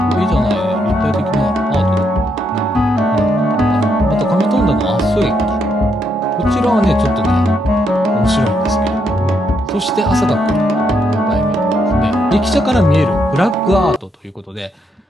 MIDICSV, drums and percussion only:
0, 0, Header, 1, 2, 480
1, 0, Start_track
1, 0, Key_signature, 3, "minor"
1, 0, Tempo, 406504
1, 1079, Time_signature, 9, 3, 24, 8
1, 16484, End_track
2, 0, Start_track
2, 0, Title_t, "Davul"
2, 12, Note_on_c, 9, 37, 28
2, 130, Note_off_c, 9, 37, 0
2, 135, Note_on_c, 9, 37, 71
2, 253, Note_off_c, 9, 37, 0
2, 374, Note_on_c, 9, 43, 93
2, 490, Note_on_c, 9, 37, 25
2, 492, Note_off_c, 9, 43, 0
2, 599, Note_off_c, 9, 37, 0
2, 599, Note_on_c, 9, 37, 77
2, 718, Note_off_c, 9, 37, 0
2, 721, Note_on_c, 9, 37, 25
2, 840, Note_off_c, 9, 37, 0
2, 1052, Note_on_c, 9, 43, 85
2, 1170, Note_off_c, 9, 43, 0
2, 1209, Note_on_c, 9, 37, 28
2, 1327, Note_off_c, 9, 37, 0
2, 1344, Note_on_c, 9, 37, 59
2, 1462, Note_off_c, 9, 37, 0
2, 1578, Note_on_c, 9, 37, 70
2, 1696, Note_off_c, 9, 37, 0
2, 1842, Note_on_c, 9, 37, 64
2, 1960, Note_off_c, 9, 37, 0
2, 1968, Note_on_c, 9, 37, 24
2, 2059, Note_off_c, 9, 37, 0
2, 2059, Note_on_c, 9, 37, 59
2, 2059, Note_on_c, 9, 43, 54
2, 2177, Note_off_c, 9, 37, 0
2, 2177, Note_off_c, 9, 43, 0
2, 2188, Note_on_c, 9, 37, 23
2, 2306, Note_off_c, 9, 37, 0
2, 2327, Note_on_c, 9, 37, 57
2, 2445, Note_off_c, 9, 37, 0
2, 2552, Note_on_c, 9, 43, 86
2, 2670, Note_off_c, 9, 43, 0
2, 2684, Note_on_c, 9, 37, 23
2, 2802, Note_off_c, 9, 37, 0
2, 2806, Note_on_c, 9, 37, 58
2, 2924, Note_off_c, 9, 37, 0
2, 2939, Note_on_c, 9, 37, 23
2, 3042, Note_off_c, 9, 37, 0
2, 3042, Note_on_c, 9, 37, 55
2, 3160, Note_off_c, 9, 37, 0
2, 3256, Note_on_c, 9, 43, 71
2, 3374, Note_off_c, 9, 43, 0
2, 3389, Note_on_c, 9, 37, 21
2, 3507, Note_off_c, 9, 37, 0
2, 3522, Note_on_c, 9, 37, 51
2, 3640, Note_off_c, 9, 37, 0
2, 3753, Note_on_c, 9, 37, 63
2, 3871, Note_off_c, 9, 37, 0
2, 3878, Note_on_c, 9, 37, 22
2, 3996, Note_off_c, 9, 37, 0
2, 4141, Note_on_c, 9, 37, 26
2, 4242, Note_off_c, 9, 37, 0
2, 4242, Note_on_c, 9, 37, 58
2, 4242, Note_on_c, 9, 43, 54
2, 4360, Note_off_c, 9, 37, 0
2, 4360, Note_off_c, 9, 43, 0
2, 4373, Note_on_c, 9, 37, 27
2, 4491, Note_off_c, 9, 37, 0
2, 4517, Note_on_c, 9, 37, 70
2, 4635, Note_off_c, 9, 37, 0
2, 4735, Note_on_c, 9, 43, 92
2, 4848, Note_on_c, 9, 37, 27
2, 4853, Note_off_c, 9, 43, 0
2, 4966, Note_off_c, 9, 37, 0
2, 4971, Note_on_c, 9, 37, 63
2, 5089, Note_off_c, 9, 37, 0
2, 5098, Note_on_c, 9, 37, 29
2, 5201, Note_off_c, 9, 37, 0
2, 5201, Note_on_c, 9, 37, 75
2, 5319, Note_off_c, 9, 37, 0
2, 5427, Note_on_c, 9, 43, 92
2, 5545, Note_off_c, 9, 43, 0
2, 5677, Note_on_c, 9, 37, 64
2, 5785, Note_off_c, 9, 37, 0
2, 5785, Note_on_c, 9, 37, 25
2, 5897, Note_off_c, 9, 37, 0
2, 5897, Note_on_c, 9, 37, 78
2, 6015, Note_off_c, 9, 37, 0
2, 6033, Note_on_c, 9, 37, 28
2, 6151, Note_off_c, 9, 37, 0
2, 6160, Note_on_c, 9, 37, 73
2, 6264, Note_off_c, 9, 37, 0
2, 6264, Note_on_c, 9, 37, 30
2, 6373, Note_off_c, 9, 37, 0
2, 6373, Note_on_c, 9, 37, 64
2, 6373, Note_on_c, 9, 43, 61
2, 6491, Note_off_c, 9, 37, 0
2, 6491, Note_off_c, 9, 43, 0
2, 6500, Note_on_c, 9, 37, 25
2, 6618, Note_off_c, 9, 37, 0
2, 6626, Note_on_c, 9, 37, 64
2, 6743, Note_off_c, 9, 37, 0
2, 6743, Note_on_c, 9, 37, 25
2, 6857, Note_on_c, 9, 43, 88
2, 6861, Note_off_c, 9, 37, 0
2, 6975, Note_off_c, 9, 43, 0
2, 7001, Note_on_c, 9, 37, 24
2, 7108, Note_off_c, 9, 37, 0
2, 7108, Note_on_c, 9, 37, 54
2, 7226, Note_off_c, 9, 37, 0
2, 7467, Note_on_c, 9, 37, 26
2, 7585, Note_off_c, 9, 37, 0
2, 7587, Note_on_c, 9, 43, 74
2, 7705, Note_off_c, 9, 43, 0
2, 7711, Note_on_c, 9, 37, 29
2, 7829, Note_off_c, 9, 37, 0
2, 7841, Note_on_c, 9, 37, 60
2, 7959, Note_off_c, 9, 37, 0
2, 8072, Note_on_c, 9, 37, 62
2, 8190, Note_off_c, 9, 37, 0
2, 8212, Note_on_c, 9, 37, 28
2, 8330, Note_off_c, 9, 37, 0
2, 8330, Note_on_c, 9, 37, 65
2, 8448, Note_off_c, 9, 37, 0
2, 8457, Note_on_c, 9, 37, 25
2, 8561, Note_off_c, 9, 37, 0
2, 8561, Note_on_c, 9, 37, 63
2, 8561, Note_on_c, 9, 43, 54
2, 8679, Note_off_c, 9, 37, 0
2, 8679, Note_off_c, 9, 43, 0
2, 8690, Note_on_c, 9, 37, 27
2, 8805, Note_off_c, 9, 37, 0
2, 8805, Note_on_c, 9, 37, 58
2, 8923, Note_off_c, 9, 37, 0
2, 9029, Note_on_c, 9, 43, 89
2, 9147, Note_off_c, 9, 43, 0
2, 9177, Note_on_c, 9, 37, 25
2, 9288, Note_off_c, 9, 37, 0
2, 9288, Note_on_c, 9, 37, 60
2, 9393, Note_off_c, 9, 37, 0
2, 9393, Note_on_c, 9, 37, 26
2, 9507, Note_off_c, 9, 37, 0
2, 9507, Note_on_c, 9, 37, 58
2, 9626, Note_off_c, 9, 37, 0
2, 9720, Note_on_c, 9, 43, 82
2, 9838, Note_off_c, 9, 43, 0
2, 9996, Note_on_c, 9, 37, 63
2, 10114, Note_off_c, 9, 37, 0
2, 10219, Note_on_c, 9, 37, 64
2, 10337, Note_off_c, 9, 37, 0
2, 10345, Note_on_c, 9, 37, 29
2, 10463, Note_off_c, 9, 37, 0
2, 10471, Note_on_c, 9, 37, 68
2, 10589, Note_off_c, 9, 37, 0
2, 10592, Note_on_c, 9, 37, 28
2, 10704, Note_off_c, 9, 37, 0
2, 10704, Note_on_c, 9, 37, 61
2, 10704, Note_on_c, 9, 43, 58
2, 10822, Note_off_c, 9, 37, 0
2, 10822, Note_off_c, 9, 43, 0
2, 10838, Note_on_c, 9, 37, 27
2, 10956, Note_off_c, 9, 37, 0
2, 10968, Note_on_c, 9, 37, 61
2, 11086, Note_off_c, 9, 37, 0
2, 11200, Note_on_c, 9, 43, 100
2, 11318, Note_off_c, 9, 43, 0
2, 11322, Note_on_c, 9, 37, 26
2, 11439, Note_off_c, 9, 37, 0
2, 11439, Note_on_c, 9, 37, 66
2, 11557, Note_off_c, 9, 37, 0
2, 11571, Note_on_c, 9, 37, 30
2, 11672, Note_off_c, 9, 37, 0
2, 11672, Note_on_c, 9, 37, 63
2, 11791, Note_off_c, 9, 37, 0
2, 11879, Note_on_c, 9, 43, 88
2, 11997, Note_off_c, 9, 43, 0
2, 12028, Note_on_c, 9, 37, 26
2, 12146, Note_off_c, 9, 37, 0
2, 12149, Note_on_c, 9, 37, 63
2, 12267, Note_off_c, 9, 37, 0
2, 12384, Note_on_c, 9, 37, 69
2, 12502, Note_off_c, 9, 37, 0
2, 12516, Note_on_c, 9, 37, 29
2, 12632, Note_off_c, 9, 37, 0
2, 12632, Note_on_c, 9, 37, 67
2, 12750, Note_off_c, 9, 37, 0
2, 12750, Note_on_c, 9, 37, 26
2, 12863, Note_off_c, 9, 37, 0
2, 12863, Note_on_c, 9, 37, 65
2, 12863, Note_on_c, 9, 43, 58
2, 12981, Note_off_c, 9, 37, 0
2, 12981, Note_off_c, 9, 43, 0
2, 13013, Note_on_c, 9, 37, 27
2, 13132, Note_off_c, 9, 37, 0
2, 13140, Note_on_c, 9, 37, 54
2, 13258, Note_off_c, 9, 37, 0
2, 13376, Note_on_c, 9, 43, 77
2, 13494, Note_off_c, 9, 43, 0
2, 13495, Note_on_c, 9, 37, 25
2, 13613, Note_off_c, 9, 37, 0
2, 13628, Note_on_c, 9, 37, 62
2, 13724, Note_off_c, 9, 37, 0
2, 13724, Note_on_c, 9, 37, 25
2, 13834, Note_off_c, 9, 37, 0
2, 13834, Note_on_c, 9, 37, 58
2, 13952, Note_off_c, 9, 37, 0
2, 14072, Note_on_c, 9, 43, 79
2, 14190, Note_off_c, 9, 43, 0
2, 14191, Note_on_c, 9, 37, 24
2, 14309, Note_off_c, 9, 37, 0
2, 14325, Note_on_c, 9, 37, 62
2, 14443, Note_off_c, 9, 37, 0
2, 14545, Note_on_c, 9, 37, 59
2, 14663, Note_off_c, 9, 37, 0
2, 14673, Note_on_c, 9, 37, 27
2, 14791, Note_off_c, 9, 37, 0
2, 14801, Note_on_c, 9, 37, 69
2, 14919, Note_off_c, 9, 37, 0
2, 15034, Note_on_c, 9, 37, 58
2, 15034, Note_on_c, 9, 43, 57
2, 15152, Note_off_c, 9, 37, 0
2, 15152, Note_off_c, 9, 43, 0
2, 15178, Note_on_c, 9, 37, 22
2, 15285, Note_off_c, 9, 37, 0
2, 15285, Note_on_c, 9, 37, 58
2, 15404, Note_off_c, 9, 37, 0
2, 15419, Note_on_c, 9, 37, 21
2, 15525, Note_on_c, 9, 43, 84
2, 15537, Note_off_c, 9, 37, 0
2, 15643, Note_off_c, 9, 43, 0
2, 15776, Note_on_c, 9, 37, 59
2, 15886, Note_off_c, 9, 37, 0
2, 15886, Note_on_c, 9, 37, 25
2, 15985, Note_off_c, 9, 37, 0
2, 15985, Note_on_c, 9, 37, 49
2, 16096, Note_off_c, 9, 37, 0
2, 16096, Note_on_c, 9, 37, 22
2, 16189, Note_on_c, 9, 43, 82
2, 16214, Note_off_c, 9, 37, 0
2, 16307, Note_off_c, 9, 43, 0
2, 16484, End_track
0, 0, End_of_file